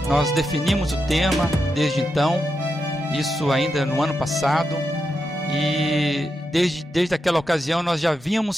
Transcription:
<<
  \new Staff \with { instrumentName = "Flute" } { \time 4/4 \key b \phrygian \tempo 4 = 141 a''4 r4. g''8 r4 | r8 fis''8 g''2~ g''8 g''8 | fis''4 r4 e''4. g''8 | fis''2. r4 |
r1 | }
  \new Staff \with { instrumentName = "Violin section" } { \time 4/4 \key b \phrygian b'4 d''4 e''8 d''4. | c''4 d''4 e''8 d''8 e''4 | c''4 d''4 e''8 d''4. | d''2. r4 |
r1 | }
  \new Staff \with { instrumentName = "Harp" } { \clef bass \time 4/4 \key b \phrygian <b, a b>8 d8 fis8 a8 b8 a4 d8 | d8 e8 g8 c'8 d'8 c'4 e8 | d8 e8 g8 c'8 d'8 c'4 e8 | <d fis a b>1~ |
<d fis a b>1 | }
  \new Staff \with { instrumentName = "808-style bass" } { \clef bass \time 4/4 \key b \phrygian b,,8 r4 b,,4~ b,,16 c,8 b,,16 fis,8 | r1 | r1 | r1 |
r1 | }
  \new DrumStaff \with { instrumentName = "Drums" } \drummode { \time 4/4 hh8. hh16 r8 <hh bd>8 hh8 hh8 <hc hh sn>16 bd16 <hh bd>8 | r4 r4 r4 r4 | r4 r4 r4 r4 | r4 r4 r4 r4 |
r4 r4 r4 r4 | }
>>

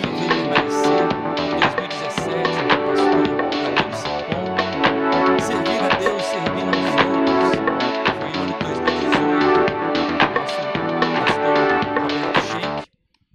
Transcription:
<<
  \new Staff \with { instrumentName = "Violin section" } { \time 4/4 \key e \dorian \tempo 4 = 112 << { <g d'' fis''>1~ | <g d'' fis''>1 | <e' cis''>1~ | <e' cis''>1 |
<g d'' fis''>1~ | <g d'' fis''>1 | } \\ { a1~ | a1~ | a1~ | a1~ |
a1~ | a1 | } >> }
  \new Staff \with { instrumentName = "Analog synth pad" } { \time 4/4 \key e \dorian <d' fis' g' a'>16 r8 <d' fis' g' a'>8. <d' fis' g' a'>16 r2 r16 | <d' fis' g' a'>16 r8 <d' fis' g' a'>8. <d' fis' g' a'>16 r2 r16 | <cis' e' fis' a'>16 r8 <cis' e' fis' a'>8. <cis' e' fis' a'>16 r2 r16 | <cis' e' fis' a'>16 r8 <cis' e' fis' a'>8. <cis' e' fis' a'>16 r2 r16 |
<d' fis' g' a'>16 r8 <d' fis' g' a'>8. <d' fis' g' a'>16 r2 r16 | <d' fis' g' a'>16 r8 <d' fis' g' a'>8. <d' fis' g' a'>16 r2 r16 | }
  \new Staff \with { instrumentName = "Analog synth bass" } { \clef bass \time 4/4 \key e \dorian e,8. b,,16 r8 d,16 e,16 e,16 e,16 e,16 e,16 r4 | e,8. b,,16 r8 d,16 e,16 r16 e,,16 r16 e,,16 r16 a,16 d,16 r16 | fis,8. cis,16 r8 e,16 fis,16 fis,16 fis,16 fis,16 fis,16 r4 | fis,8. cis,16 r8 e,16 fis,16 r16 fis,,16 b,16 r8 fis,,16 fis,16 r16 |
e,8. b,,16 r8 d,16 e,16 e,16 e,16 e,16 e,16 r4 | e,8. b,,16 r8 d,16 e,16 r16 e,,16 r16 e,,16 r16 a,16 d,16 r16 | }
  \new DrumStaff \with { instrumentName = "Drums" } \drummode { \time 4/4 <cymc hh bd>16 hh16 <hc hho cymr ss>16 hh16 <hc hh bd>8 <hho cymr>16 hh16 <hh bd>8 <hho cymr>16 hh16 <hc hh bd>16 <hh ss>16 <hho cymr>16 hh16 | <hh bd>16 hh16 <hho cymr ss>16 <hc hh>16 <hc hh bd>8 <hho cymr>16 hh16 <hh bd>16 ss16 <hho cymr>16 hh16 <hc hh bd>16 hh16 <hho cymr>16 hh16 | <hh bd>16 hh16 <hc hho cymr ss>16 hh16 <hc hh bd>8 <hho cymr>16 hh16 <hh bd>8 <hho cymr>16 hh16 <hc hh bd>16 <hh ss>16 <hho cymr>16 hh16 | <hh bd>16 hh16 <hho cymr ss>16 <hc hh>16 <hc hh bd>16 hh16 <hho cymr>16 hh16 <hh bd>16 ss16 <hho cymr>16 hh16 <hc hh bd>16 hh16 <hho cymr>16 hh16 |
<hh bd>16 hh16 <hc hho cymr ss>16 hh16 <hc hh bd>8 <hho cymr>16 hh16 <hh bd>8 <hho cymr>16 hh16 <hc hh bd>16 <hh ss>16 <hho cymr>16 hh16 | <hh bd>16 hh16 <hho cymr ss>16 <hc hh>16 <hc hh bd>8 <hho cymr>16 hh16 <hh bd>16 ss16 <hho cymr>16 hh16 <hc hh bd>16 hh16 <hho cymr>16 hh16 | }
>>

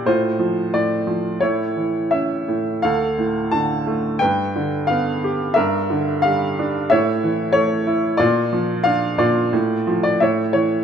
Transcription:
<<
  \new Staff \with { instrumentName = "Upright piano" } { \time 4/4 \key d \minor \tempo 4 = 89 << { c''4 d''4 cis''4 e''4 | f''4 a''4 g''4 f''4 | e''4 f''4 e''4 cis''4 | d''4 f''8 d''4~ d''16 d''16 e''8 cis''8 | } \\ { f'2 e'2 | a'2 b'2 | bes'2 cis''2 | f'4. f'4. cis''4 | } >> }
  \new Staff \with { instrumentName = "Upright piano" } { \clef bass \time 4/4 \key d \minor a,8 f8 a,8 f8 a,8 e8 cis'8 a,8 | d,8 a,8 d8 a8 g,8 d8 b8 g'8 | g,8 d8 g8 d'8 a,8 e8 a8 e'8 | bes,8 f8 d'8 bes,8 a,8 f8 a,8 e8 | }
>>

